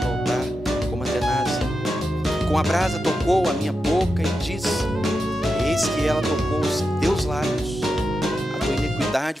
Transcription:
Already playing: F#4 F#5
0.02 B1 B2 F#3 B3 D4, kick, closed hi-hat
0.26 B3 D4 F#4 D5, snare, closed hi-hat
0.41 C#2, closed hi-hat
0.66 B3 D4 F#4 D5, kick, snare, closed hi-hat
0.82 D2, kick, closed hi-hat
1.05 B3 D4 F#4 D5, snare, closed hi-hat
1.21 B1 G#5, kick, closed hi-hat
1.45 B1 B3 D4 F#4 D5 F#5, snare, closed hi-hat
1.60 C2 C3 D#3 G#3 C4 C5, kick, closed hi-hat
1.84 G#3 D#4 F#4 C5 C#5, snare, closed hi-hat
2.01 D#2 C5, closed hi-hat
2.25 G#3 D#4 F#4 A#4 D#5, kick, snare, closed hi-hat
2.41 F2, kick, closed hi-hat
2.64 F#2 G#3 D#4 F#4 C5, snare, closed hi-hat
2.80 G#2 F5, kick, closed hi-hat
3.05 C2 G#3 D#4 F#4 C5 F5, snare, closed hi-hat
3.20 C#2 C#3 F3 C#4 G#4, kick, closed hi-hat
3.44 G#3 C#4 F4 C#5, snare, closed hi-hat
3.60 G#2, closed hi-hat
3.84 G#3 C#4 F4 G#4, kick, snare, closed hi-hat
4.01 F2, kick, closed hi-hat
4.24 G#3 C#4 F4 B4, snare, closed hi-hat
4.40 C#2, kick, closed hi-hat
4.64 F1 G#3 C#4 F4 G#4 B4, snare, closed hi-hat
4.80 F#1 F#3 A3 A4, kick, closed hi-hat
4.96 C5
5.03 A3 C#4 F#4 C#5, snare, closed hi-hat
5.19 G#1, closed hi-hat
5.43 A1 A3 C#4 F#4 C#5 E5, kick, snare, closed hi-hat
5.59 F#1 E3 A#3 F#4, kick, closed hi-hat
5.83 G#1 A#3 E4 F#4 C#5 D#5, snare, closed hi-hat
5.99 A#1, kick, closed hi-hat
6.22 F1 A#3 E4 F#4 C#5, snare, closed hi-hat
6.39 F#1 D3 F#3 B3 F#4, kick, closed hi-hat
6.62 B3 D4 F#4 A4 D5, snare, closed hi-hat
6.78 F#2 G#4, closed hi-hat
7.02 B3 D4 F#4 A4, kick, snare, closed hi-hat
7.19 D2, kick, closed hi-hat
7.42 B1 B3 D4 F#4 D5, snare, closed hi-hat
7.58 G#1, kick, closed hi-hat
7.82 G1 B3 D4 F#4 A#4 C#5, snare, closed hi-hat
7.98 G#1 G#2 D#3 G#3 C4, kick, closed hi-hat
8.21 G#3 D#4 F#4 C5, snare, closed hi-hat
8.37 C2, closed hi-hat
8.61 G#3 D#4 F#4 A#4 F5, kick, snare, closed hi-hat
8.77 A#1, kick, closed hi-hat
9.01 G#1 G#3 D#4 F#4 C5 D#5, snare, closed hi-hat

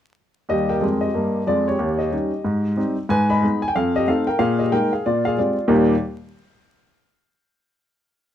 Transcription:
0.49 D#2 G3 G4 D#5
0.69 A#4 G5
0.81 F2 G#3
1.01 G4 D#5
1.14 G2 A#3
1.47 F2 G#3 F4 D5
1.68 G4 C#5
1.79 D#2
1.99 G4 D#5
2.11 G3 C#4 D#4
2.44 G#2
2.77 G3 C4 D#4
3.09 G#2 B4 G#5
3.30 D#5 B5
3.43 G#3 B3 D#4
3.62 G#5
3.68 G5
3.75 F2 A4 F5
3.96 G4 D#5
4.07 A3 C4 D#4 A4 F5
4.27 A#4 G5
4.39 A#2 G#4 F5
4.59 G4 D#5
4.71 G#3 A#3 D#4 A#4 G5
4.93 G#4 F5
5.06 A#2 F4 D5
5.25 G#4 F5
5.37 G#3 C4 F4 G4 D5
5.68 D#2 A#2 G3 A#3 D#4 G4 D#5

